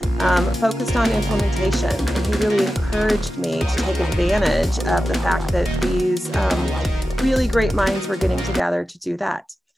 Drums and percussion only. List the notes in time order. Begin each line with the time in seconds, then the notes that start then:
0.03 kick, closed hi-hat, ride
0.20 closed hi-hat, ride
0.29 closed hi-hat
0.37 snare, closed hi-hat, ride
0.54 open hi-hat, ride
0.71 closed hi-hat, ride
0.80 snare, closed hi-hat
0.88 kick, closed hi-hat, ride
0.97 closed hi-hat
1.05 snare, closed hi-hat, ride
1.14 ride
1.22 open hi-hat
1.31 cross-stick, ride
1.39 kick, closed hi-hat, ride
1.56 closed hi-hat, ride
1.65 cross-stick, closed hi-hat
1.73 snare, closed hi-hat, ride
1.82 snare
1.91 kick, snare, open hi-hat, ride
1.99 snare, ride
2.08 snare, closed hi-hat, ride
2.16 snare, closed hi-hat, ride
2.25 kick, snare, closed hi-hat, ride
2.33 snare, closed hi-hat, ride
2.42 snare, closed hi-hat, ride
2.50 closed hi-hat
2.59 snare, open hi-hat
2.67 snare, ride
2.76 kick, closed hi-hat, ride
2.93 closed hi-hat, ride
3.01 closed hi-hat
3.10 snare, closed hi-hat, ride
3.27 closed hi-hat, ride
3.44 closed hi-hat, ride
3.53 snare, closed hi-hat
3.61 kick, closed hi-hat, ride
3.70 closed hi-hat
3.78 snare, closed hi-hat, ride
3.87 snare
3.95 closed hi-hat, ride
4.04 cross-stick, snare
4.12 kick, closed hi-hat, ride
4.29 closed hi-hat, ride
4.38 cross-stick, closed hi-hat
4.46 snare, closed hi-hat, ride
4.55 snare
4.63 kick, open hi-hat
4.72 ride
4.80 cross-stick, closed hi-hat, ride
4.89 snare, closed hi-hat
4.97 closed hi-hat, ride
5.06 snare, closed hi-hat
5.14 snare, closed hi-hat, ride
5.23 cross-stick
5.31 cross-stick, closed hi-hat, ride
5.40 snare
5.48 kick, closed hi-hat, ride
5.66 closed hi-hat, ride
5.74 closed hi-hat
5.83 snare, closed hi-hat, ride
6.00 closed hi-hat, ride
6.17 closed hi-hat, ride
6.25 snare, closed hi-hat
6.34 kick, closed hi-hat, ride
6.42 closed hi-hat
6.51 snare, closed hi-hat, ride
6.59 snare
6.68 closed hi-hat, ride
6.76 cross-stick, snare
6.85 kick, closed hi-hat, ride
7.02 closed hi-hat, ride
7.11 cross-stick, closed hi-hat
7.19 snare, closed hi-hat, ride
7.28 snare
7.36 kick, open hi-hat
7.45 ride
7.53 cross-stick, closed hi-hat
7.62 closed hi-hat
7.70 kick, closed hi-hat, ride
7.79 snare, closed hi-hat
7.87 snare, closed hi-hat, ride
7.96 cross-stick
8.04 cross-stick, closed hi-hat, ride
8.13 snare
8.21 kick, closed hi-hat, ride
8.38 closed hi-hat, ride
8.47 closed hi-hat
8.55 snare, closed hi-hat, ride